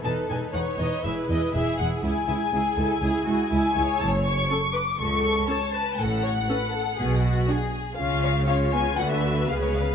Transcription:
<<
  \new Staff \with { instrumentName = "Violin section" } { \time 4/4 \key cis \minor \tempo 4 = 121 a''8 gis''8 fis''8 dis''8 e''8 dis''8 e''8 fis''8 | gis''2. gis''4 | \key fis \minor a''8 cis'''4 d'''8 cis'''4 a''4 | fis''2. r4 |
r8 cis''8 eis''8 gis''8 fis''16 e''8. eis''16 cis''16 eis''8 | }
  \new Staff \with { instrumentName = "Violin section" } { \time 4/4 \key cis \minor a'4 cis''4 b'4 gis'4 | e'8 e'8 gis'8 a'8 gis'8 fis'8 e'8 cis''8~ | \key fis \minor cis''4 a'8 b'8 a'4 cis''8 b'8 | a'8 cis''8 b'8 a'8 gis'8 fis'8 gis'4 |
eis''4 cis''4 b'2 | }
  \new Staff \with { instrumentName = "Viola section" } { \time 4/4 \key cis \minor << { b'8 b'8 b'8 b'8 gis'8 gis'8 gis'8 gis'8 | gis'8 gis'8 gis'8 gis'8 gis'8 gis'8 gis'8 gis'8 | \key fis \minor r4 a'4 r4 a'4 | r4 a'4 r4 gis'4 |
eis'4 eis'4 fis'4 gis'4 | } \\ { dis'8 dis'8 dis'8 dis'8 e'8 e'8 e'8 e'8 | e'8 e'8 e'8 e'8 e'8 e'8 e'8 e'8 | r4 cis'4 r4 cis'4 | r4 cis'4 r4 d'4 |
cis'4 cis'8 b8 a4 b4 | } >> }
  \new Staff \with { instrumentName = "Cello section" } { \clef bass \time 4/4 \key cis \minor e,8 e,8 e,8 e,8 e,8 e,8 e,8 e,8 | cis,8 cis,8 cis,8 cis,8 cis,8 cis,8 cis,8 cis,8 | \key fis \minor fis,4 r4 cis,4 r4 | a,4 r4 b,4 r4 |
cis2 d4 cis4 | }
  \new Staff \with { instrumentName = "Double bass section" } { \clef bass \time 4/4 \key cis \minor e,,8 e,,8 e,,8 e,,8 e,,8 e,,8 e,,8 e,,8 | cis,8 cis,8 cis,8 cis,8 cis,8 cis,8 cis,8 cis,8 | \key fis \minor fis,,4 r4 cis,4 r4 | a,,4 r4 b,,4 r4 |
cis,2 d,4 cis,4 | }
>>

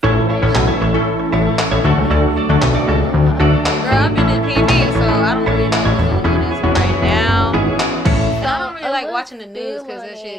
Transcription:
<<
  \new Staff \with { instrumentName = "Clean electric guitar" } { \time 4/4 \key a \major \tempo 4 = 116 <e' a' cis''>8 <e' a' cis''>16 <e' a' cis''>16 r16 <e' a' cis''>16 <e' a' cis''>8 r8 <e' a' cis''>16 <e' a' cis''>16 r16 <e' a' cis''>16 <fis' a' d''>16 r16 | <fis' a' d''>8 <fis' a' d''>16 <fis' a' d''>16 r16 <fis' a' d''>16 <fis' a' d''>8 r8 <fis' a' d''>16 <fis' a' d''>16 r8 <fis' a' d''>8 | <e' a' cis''>8 <e' a' cis''>16 <e' a' cis''>16 r16 <e' a' cis''>16 <e' a' cis''>8 r8 <e' a' cis''>16 <e' a' cis''>16 r16 <e' a' cis''>16 <e' a' cis''>16 r16 | <e' gis' cis''>8 <e' gis' cis''>16 <e' gis' cis''>16 r16 <e' gis' cis''>16 <e' gis' cis''>8 r8 <e' gis' cis''>16 <e' gis' cis''>16 r8 <e' a' cis''>16 r16 |
r1 | }
  \new Staff \with { instrumentName = "Analog polysynth" } { \time 4/4 \key a \major <a cis' e' a'>8. <a cis' e' a'>8. r16 <a cis' e' a'>4.~ <a cis' e' a'>16 <a d' fis' a'>8~ | <a d' fis' a'>8 r16 <a d' fis' a'>4. r16 <a d' fis' a'>4~ <a d' fis' a'>16 r16 | <a cis' e' a'>8. <a cis' e' a'>8. r16 <a cis' e' a'>4.~ <a cis' e' a'>16 r8 | <b cis' e' gis'>8. <b cis' e' fis'>4. r16 <b cis' e' gis'>4 <a cis' e' a'>8 |
r1 | }
  \new Staff \with { instrumentName = "String machine" } { \time 4/4 \key a \major << { <e cis'>2.~ <e cis'>8 <fis d'>8~ | <fis d'>1 | cis'1 | <b cis' gis'>2.~ <b cis' gis'>8 <a, a cis' e' e''>8 |
r1 | } \\ { a1~ | a1~ | a1 | fis'2.~ fis'8 r8 |
r1 | } >> }
  \new Staff \with { instrumentName = "Analog synth bass" } { \clef bass \time 4/4 \key a \major a,,8 r16 a,,16 b,,8 a,,8 r8 a,,8 r16 a,,16 d,16 cis,16 | d,8 r16 d,16 b,,8 cis,8 d,8 d,8 r8 gis,,8 | a,,8 r16 a,,16 b,,8 a,,8 r8 a,,8 r16 a,,16 e,,16 fis,,16 | e,,8 r16 e,,16 fis,,8 e,,8 fis,,8 gis,,8 r8 a,,8 |
r1 | }
  \new DrumStaff \with { instrumentName = "Drums" } \drummode { \time 4/4 r4 hc4 r4 hc4 | r4 hc4 r4 hc4 | r4 hc4 r4 hc4 | r4 hc4 r4 hc8 <cymc bd>8 |
r4 r4 r4 r4 | }
>>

